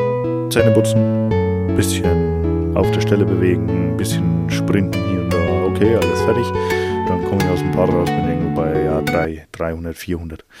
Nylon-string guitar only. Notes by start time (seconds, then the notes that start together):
Already playing: B2 G#3 B3 B4
0.24 E4
0.59 A2 C#5
0.96 A3 E4
1.31 F#2 A4
1.68 C#4 E4
2.04 E2 G#4
2.44 D4 E4
2.84 A2 G#4
3.28 E4
3.68 C#4 A4
4.11 E3
4.52 C#4
4.92 E4
5.29 F#2
5.48 F#4
5.66 A3
5.85 A4
6.01 F#4
6.20 G#4
6.37 F#4
6.55 A4
6.72 F#4
6.90 A3
7.06 A4
7.23 F#4
7.40 D3
7.57 F#4
7.74 A3
7.91 B3
8.07 A3
8.24 B3
8.41 A3
8.57 B3
8.75 F#4
8.91 A3
9.08 B3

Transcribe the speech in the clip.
Zähne putzen, bisschen auf der Stelle bewegen, bisschen sprinten hier und da, okay, alles fertig. Dann komme ich aus dem Bad raus, bin irgendwo bei ja, 3, 300, 400.